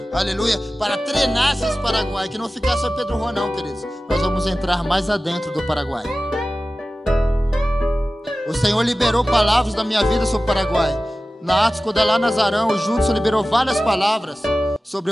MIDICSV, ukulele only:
0, 0, Header, 1, 2, 480
1, 0, Start_track
1, 0, Key_signature, 1, "major"
1, 0, Tempo, 739827
1, 738, Time_signature, 4, 2, 24, 8
1, 9578, End_track
2, 0, Start_track
2, 0, Title_t, "Ukulele"
2, 0, Program_c, 0, 24
2, 0, Note_on_c, 0, 62, 69
2, 0, Note_on_c, 0, 66, 74
2, 0, Note_on_c, 0, 69, 69
2, 0, Note_on_c, 0, 72, 76
2, 68, Note_off_c, 0, 72, 0
2, 75, Note_off_c, 0, 66, 0
2, 76, Note_on_c, 0, 72, 57
2, 77, Note_off_c, 0, 69, 0
2, 79, Note_off_c, 0, 62, 0
2, 83, Note_on_c, 0, 66, 48
2, 91, Note_on_c, 0, 62, 40
2, 251, Note_off_c, 0, 62, 0
2, 254, Note_on_c, 0, 69, 57
2, 255, Note_off_c, 0, 72, 0
2, 256, Note_off_c, 0, 66, 0
2, 258, Note_on_c, 0, 62, 55
2, 264, Note_on_c, 0, 66, 59
2, 266, Note_on_c, 0, 72, 57
2, 551, Note_off_c, 0, 72, 0
2, 558, Note_off_c, 0, 69, 0
2, 559, Note_off_c, 0, 66, 0
2, 559, Note_on_c, 0, 72, 50
2, 560, Note_off_c, 0, 62, 0
2, 566, Note_on_c, 0, 66, 42
2, 572, Note_on_c, 0, 62, 40
2, 735, Note_off_c, 0, 62, 0
2, 737, Note_off_c, 0, 66, 0
2, 737, Note_off_c, 0, 72, 0
2, 739, Note_on_c, 0, 67, 75
2, 743, Note_on_c, 0, 62, 81
2, 744, Note_on_c, 0, 66, 80
2, 748, Note_on_c, 0, 71, 85
2, 1031, Note_off_c, 0, 71, 0
2, 1039, Note_on_c, 0, 71, 55
2, 1040, Note_off_c, 0, 66, 0
2, 1041, Note_off_c, 0, 67, 0
2, 1043, Note_off_c, 0, 62, 0
2, 1047, Note_on_c, 0, 66, 51
2, 1052, Note_on_c, 0, 62, 41
2, 1218, Note_off_c, 0, 71, 0
2, 1220, Note_off_c, 0, 62, 0
2, 1221, Note_on_c, 0, 67, 58
2, 1222, Note_off_c, 0, 66, 0
2, 1228, Note_on_c, 0, 62, 58
2, 1231, Note_on_c, 0, 66, 58
2, 1236, Note_on_c, 0, 71, 65
2, 2000, Note_off_c, 0, 67, 0
2, 2002, Note_off_c, 0, 71, 0
2, 2002, Note_on_c, 0, 71, 53
2, 2004, Note_off_c, 0, 66, 0
2, 2012, Note_off_c, 0, 62, 0
2, 2012, Note_on_c, 0, 66, 46
2, 2015, Note_on_c, 0, 62, 43
2, 2180, Note_off_c, 0, 62, 0
2, 2180, Note_off_c, 0, 71, 0
2, 2182, Note_on_c, 0, 67, 57
2, 2185, Note_off_c, 0, 66, 0
2, 2187, Note_on_c, 0, 62, 57
2, 2192, Note_on_c, 0, 66, 61
2, 2198, Note_on_c, 0, 71, 59
2, 2474, Note_off_c, 0, 71, 0
2, 2481, Note_off_c, 0, 66, 0
2, 2482, Note_on_c, 0, 71, 46
2, 2484, Note_off_c, 0, 67, 0
2, 2486, Note_off_c, 0, 62, 0
2, 2489, Note_on_c, 0, 66, 43
2, 2494, Note_on_c, 0, 62, 39
2, 2650, Note_off_c, 0, 71, 0
2, 2656, Note_off_c, 0, 62, 0
2, 2658, Note_on_c, 0, 71, 70
2, 2664, Note_off_c, 0, 66, 0
2, 2664, Note_on_c, 0, 62, 76
2, 2666, Note_on_c, 0, 67, 73
2, 2668, Note_on_c, 0, 74, 76
2, 2950, Note_off_c, 0, 74, 0
2, 2957, Note_on_c, 0, 74, 55
2, 2959, Note_off_c, 0, 67, 0
2, 2961, Note_off_c, 0, 71, 0
2, 2965, Note_off_c, 0, 62, 0
2, 2967, Note_on_c, 0, 67, 48
2, 2974, Note_on_c, 0, 62, 40
2, 3131, Note_off_c, 0, 62, 0
2, 3137, Note_off_c, 0, 67, 0
2, 3138, Note_off_c, 0, 74, 0
2, 3139, Note_on_c, 0, 62, 66
2, 3145, Note_on_c, 0, 67, 64
2, 3151, Note_on_c, 0, 74, 64
2, 3917, Note_off_c, 0, 67, 0
2, 3918, Note_off_c, 0, 74, 0
2, 3918, Note_on_c, 0, 74, 54
2, 3925, Note_on_c, 0, 67, 47
2, 3928, Note_off_c, 0, 62, 0
2, 3931, Note_on_c, 0, 62, 43
2, 4094, Note_off_c, 0, 62, 0
2, 4095, Note_off_c, 0, 67, 0
2, 4098, Note_off_c, 0, 74, 0
2, 4098, Note_on_c, 0, 71, 55
2, 4102, Note_on_c, 0, 62, 55
2, 4107, Note_on_c, 0, 67, 61
2, 4110, Note_on_c, 0, 74, 59
2, 4396, Note_off_c, 0, 74, 0
2, 4401, Note_off_c, 0, 71, 0
2, 4403, Note_off_c, 0, 62, 0
2, 4404, Note_off_c, 0, 67, 0
2, 4404, Note_on_c, 0, 74, 52
2, 4412, Note_on_c, 0, 67, 47
2, 4416, Note_on_c, 0, 62, 43
2, 4580, Note_on_c, 0, 71, 80
2, 4581, Note_off_c, 0, 74, 0
2, 4582, Note_off_c, 0, 62, 0
2, 4583, Note_off_c, 0, 67, 0
2, 4584, Note_on_c, 0, 64, 72
2, 4586, Note_on_c, 0, 68, 80
2, 4588, Note_on_c, 0, 74, 86
2, 4874, Note_off_c, 0, 74, 0
2, 4882, Note_off_c, 0, 68, 0
2, 4882, Note_on_c, 0, 74, 53
2, 4883, Note_off_c, 0, 71, 0
2, 4884, Note_off_c, 0, 64, 0
2, 4889, Note_on_c, 0, 68, 48
2, 4894, Note_on_c, 0, 64, 43
2, 5054, Note_off_c, 0, 64, 0
2, 5060, Note_off_c, 0, 74, 0
2, 5062, Note_off_c, 0, 68, 0
2, 5062, Note_on_c, 0, 64, 59
2, 5070, Note_on_c, 0, 68, 61
2, 5070, Note_on_c, 0, 74, 66
2, 5833, Note_off_c, 0, 74, 0
2, 5838, Note_off_c, 0, 68, 0
2, 5841, Note_on_c, 0, 74, 54
2, 5846, Note_on_c, 0, 68, 49
2, 5850, Note_off_c, 0, 64, 0
2, 5853, Note_on_c, 0, 64, 44
2, 6011, Note_off_c, 0, 64, 0
2, 6015, Note_on_c, 0, 71, 58
2, 6016, Note_off_c, 0, 68, 0
2, 6019, Note_off_c, 0, 74, 0
2, 6019, Note_on_c, 0, 64, 59
2, 6023, Note_on_c, 0, 68, 55
2, 6028, Note_on_c, 0, 74, 63
2, 6309, Note_off_c, 0, 74, 0
2, 6314, Note_off_c, 0, 68, 0
2, 6317, Note_on_c, 0, 74, 50
2, 6320, Note_off_c, 0, 71, 0
2, 6322, Note_off_c, 0, 64, 0
2, 6322, Note_on_c, 0, 68, 48
2, 6328, Note_on_c, 0, 64, 42
2, 6488, Note_off_c, 0, 64, 0
2, 6492, Note_on_c, 0, 67, 77
2, 6496, Note_off_c, 0, 68, 0
2, 6496, Note_on_c, 0, 64, 83
2, 6497, Note_off_c, 0, 74, 0
2, 6499, Note_on_c, 0, 69, 85
2, 6501, Note_on_c, 0, 72, 79
2, 6792, Note_off_c, 0, 72, 0
2, 6797, Note_off_c, 0, 67, 0
2, 6800, Note_off_c, 0, 64, 0
2, 6800, Note_on_c, 0, 72, 54
2, 6801, Note_off_c, 0, 69, 0
2, 6808, Note_on_c, 0, 69, 53
2, 6811, Note_on_c, 0, 64, 45
2, 6972, Note_off_c, 0, 64, 0
2, 6975, Note_on_c, 0, 67, 58
2, 6976, Note_off_c, 0, 69, 0
2, 6978, Note_off_c, 0, 72, 0
2, 6980, Note_on_c, 0, 64, 66
2, 6984, Note_on_c, 0, 69, 61
2, 6991, Note_on_c, 0, 72, 69
2, 7750, Note_off_c, 0, 72, 0
2, 7757, Note_on_c, 0, 72, 55
2, 7761, Note_off_c, 0, 64, 0
2, 7763, Note_off_c, 0, 67, 0
2, 7765, Note_off_c, 0, 69, 0
2, 7765, Note_on_c, 0, 69, 49
2, 7771, Note_on_c, 0, 64, 45
2, 7932, Note_off_c, 0, 64, 0
2, 7933, Note_off_c, 0, 72, 0
2, 7935, Note_on_c, 0, 67, 59
2, 7938, Note_off_c, 0, 69, 0
2, 7940, Note_on_c, 0, 64, 55
2, 7946, Note_on_c, 0, 69, 57
2, 7948, Note_on_c, 0, 72, 59
2, 8229, Note_off_c, 0, 72, 0
2, 8234, Note_off_c, 0, 67, 0
2, 8235, Note_off_c, 0, 69, 0
2, 8237, Note_on_c, 0, 72, 48
2, 8241, Note_off_c, 0, 64, 0
2, 8243, Note_on_c, 0, 69, 45
2, 8250, Note_on_c, 0, 64, 42
2, 8411, Note_off_c, 0, 72, 0
2, 8412, Note_off_c, 0, 69, 0
2, 8414, Note_on_c, 0, 67, 81
2, 8415, Note_on_c, 0, 62, 74
2, 8417, Note_off_c, 0, 64, 0
2, 8420, Note_on_c, 0, 69, 75
2, 8420, Note_on_c, 0, 74, 78
2, 8708, Note_off_c, 0, 74, 0
2, 8715, Note_off_c, 0, 69, 0
2, 8716, Note_on_c, 0, 74, 49
2, 8717, Note_off_c, 0, 67, 0
2, 8718, Note_off_c, 0, 62, 0
2, 8723, Note_on_c, 0, 69, 50
2, 8731, Note_on_c, 0, 62, 45
2, 8885, Note_off_c, 0, 62, 0
2, 8888, Note_off_c, 0, 69, 0
2, 8888, Note_on_c, 0, 67, 60
2, 8892, Note_off_c, 0, 74, 0
2, 8893, Note_on_c, 0, 62, 57
2, 8896, Note_on_c, 0, 69, 66
2, 8900, Note_on_c, 0, 74, 65
2, 9372, Note_off_c, 0, 67, 0
2, 9375, Note_off_c, 0, 69, 0
2, 9375, Note_on_c, 0, 69, 64
2, 9376, Note_off_c, 0, 62, 0
2, 9379, Note_on_c, 0, 62, 70
2, 9383, Note_off_c, 0, 74, 0
2, 9384, Note_on_c, 0, 66, 74
2, 9386, Note_on_c, 0, 74, 72
2, 9578, Note_off_c, 0, 62, 0
2, 9578, Note_off_c, 0, 66, 0
2, 9578, Note_off_c, 0, 69, 0
2, 9578, Note_off_c, 0, 74, 0
2, 9578, End_track
0, 0, End_of_file